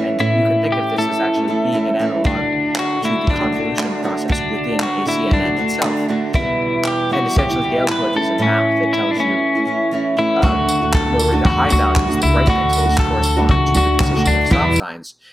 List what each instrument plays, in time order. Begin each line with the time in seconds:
Already playing: nylon-string guitar E3 A3 C#4 E4
0.19 nylon-string guitar A2 E3 A3 C#4 E4, clean electric guitar E4
0.72 clean electric guitar G4
0.96 nylon-string guitar E3 A3 C#4 E4, clean electric guitar A4
1.36 nylon-string guitar A3 C#4 E4
1.48 nylon-string guitar E3 A3 C#4 E4
1.72 nylon-string guitar E3 A3 C#4 E4
1.99 nylon-string guitar E3 A3 C#4 E4
2.24 nylon-string guitar D3 A3 D4 F#4, clean electric guitar D4, kick
2.76 clean electric guitar F#4, clap
3.01 nylon-string guitar D3 A3 D4 F#4
3.05 clean electric guitar E4
3.27 clean electric guitar D4, kick
3.41 nylon-string guitar A3 D4 F#4
3.52 nylon-string guitar D3 A3 D4 F#4
3.77 nylon-string guitar D3 A3 D4 F#4, clap
4.03 nylon-string guitar D3 A3 D4 F#4
4.28 nylon-string guitar D3 A3 D4 F#4, kick
4.32 clean electric guitar D4
4.80 clean electric guitar F#4, clap
5.05 nylon-string guitar D3 A3 D4 F#4, clean electric guitar E4
5.31 clean electric guitar D4, kick
5.45 nylon-string guitar A3 D4 F#4
5.57 nylon-string guitar D3 A3 D4 F#4
5.83 nylon-string guitar D3 A3 D4 F#4, clap
6.08 nylon-string guitar D3 A3 D4 F#4
6.33 nylon-string guitar E2 B2 E3 G3 B3 E4, clean electric guitar E4, kick
6.85 clean electric guitar G4, clap
7.10 nylon-string guitar E3 G3 B3 E4, clean electric guitar F#4
7.36 clean electric guitar G4, kick
7.50 nylon-string guitar E3 G3 B3 E4
7.62 nylon-string guitar E3 G3 B3 E4
7.87 nylon-string guitar E3 G3 B3 E4, clap
7.91 clean electric guitar B4
8.13 nylon-string guitar E3 A3 C#4 E4, clean electric guitar A4
8.38 nylon-string guitar A2 E3 A3 C#4 E4, clean electric guitar C#4
8.93 clean electric guitar E4
9.11 clean electric guitar D4
9.15 nylon-string guitar E3 A3 C#4 E4
9.20 clean electric guitar C#4
9.55 nylon-string guitar A3 C#4 E4
9.65 nylon-string guitar E3 A3 C#4 E4
9.91 nylon-string guitar E3 A3 C#4 E4
10.17 nylon-string guitar E3 A3 C#4 E4, clean electric guitar E4
10.42 upright bass D2, nylon-string guitar D3 A3 D4 F#4, clean electric guitar F#4, kick
10.69 tambourine
10.81 nylon-string guitar A3 D4 F#4
10.93 clean electric guitar A4, kick, clap
11.19 tambourine
11.32 nylon-string guitar A3 D4 F#4
11.45 upright bass E2, clean electric guitar F#4, kick
11.69 upright bass D2, nylon-string guitar D3 A3 D4 F#4, clean electric guitar F#4, tambourine
11.96 kick, clap
12.08 nylon-string guitar A3 D4 F#4
12.22 upright bass C#2, clean electric guitar E4, tambourine
12.46 upright bass D2, nylon-string guitar D3 A3 D4 F#4, clean electric guitar F#4, kick
12.73 tambourine
12.85 nylon-string guitar A3 D4 F#4
12.98 clean electric guitar A4, kick, clap
13.24 tambourine
13.37 nylon-string guitar A3 D4 F#4
13.49 upright bass C#2, clean electric guitar F#4, kick
13.74 upright bass D2, nylon-string guitar D3 A3 D4 F#4, clean electric guitar F#4, tambourine
14.00 upright bass C#2, kick, clap
14.14 nylon-string guitar A3 D4 F#4
14.25 upright bass D2, clean electric guitar D4, tambourine
14.50 nylon-string guitar E2 B2 E3 G3 B3 E4, upright bass E2, clean electric guitar E4, kick
14.76 tambourine